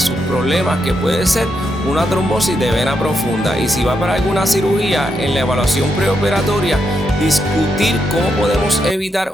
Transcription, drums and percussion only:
0.17 open hi-hat
0.53 snare, open hi-hat
0.90 kick, open hi-hat
1.26 kick, open hi-hat
1.63 open hi-hat
1.99 snare, open hi-hat
2.36 snare, open hi-hat
2.72 kick, open hi-hat
3.08 open hi-hat
3.45 snare, open hi-hat
3.82 kick, open hi-hat
4.18 kick, open hi-hat
4.55 open hi-hat
4.91 snare, open hi-hat
5.28 snare, open hi-hat
5.64 kick, crash
5.83 tambourine
6.00 tambourine, crash
6.19 tambourine
6.36 snare, tambourine, crash
6.56 tambourine
6.73 kick, tambourine, crash
6.92 tambourine
7.09 kick, tambourine, crash
7.29 tambourine
7.45 tambourine, crash
7.81 snare, tambourine, crash
8.19 snare, tambourine, crash
8.55 kick, crash
8.74 tambourine

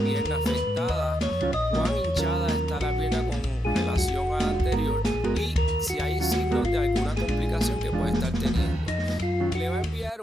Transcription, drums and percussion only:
0.04 snare
0.14 snare
0.25 kick, ride
0.46 snare, ride
0.56 hi-hat pedal
0.77 ride
0.88 kick, ride
1.21 snare, hi-hat pedal, ride
1.40 ride
1.53 kick, ride
1.73 snare
1.85 snare, hi-hat pedal, ride
2.04 ride
2.16 kick, ride
2.48 snare, hi-hat pedal, ride
2.68 ride
2.80 kick, ride
3.11 snare, hi-hat pedal, ride
3.32 snare, ride
3.44 kick, ride
3.76 snare, hi-hat pedal, ride
3.95 kick, ride
4.08 kick, ride
4.40 snare, hi-hat pedal, ride
4.60 kick, ride
4.72 kick, ride
5.05 snare, hi-hat pedal, ride
5.24 ride
5.36 kick, ride
5.56 kick, ride
5.67 hi-hat pedal
5.87 ride
5.99 kick, ride
6.32 snare, hi-hat pedal, ride
6.52 ride
6.64 kick, ride
6.96 snare, hi-hat pedal, ride
7.07 snare
7.17 snare, ride
7.28 kick, ride
7.61 snare, hi-hat pedal, ride
7.81 ride
7.92 high tom
8.03 high tom
8.13 snare
8.24 hi-hat pedal, high tom
8.34 snare
8.45 snare
8.55 kick, crash
8.88 kick, hi-hat pedal, ride
8.99 snare
9.08 snare, ride
9.19 kick, ride
9.52 kick, hi-hat pedal, ride
9.84 kick, ride

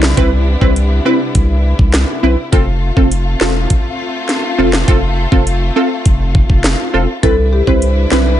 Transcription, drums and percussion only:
0.03 snare
0.17 kick, closed hi-hat
0.61 kick
0.76 closed hi-hat
1.35 kick, closed hi-hat
1.79 kick
1.94 snare, closed hi-hat
2.53 kick, closed hi-hat
2.97 kick
3.12 closed hi-hat
3.41 snare
3.70 kick, closed hi-hat
4.29 snare, closed hi-hat
4.73 snare
4.88 kick, closed hi-hat
5.32 kick
5.47 closed hi-hat
6.06 kick, closed hi-hat
6.35 kick
6.50 kick
6.64 snare, closed hi-hat
7.23 kick, closed hi-hat
7.67 kick
7.82 closed hi-hat
8.12 snare

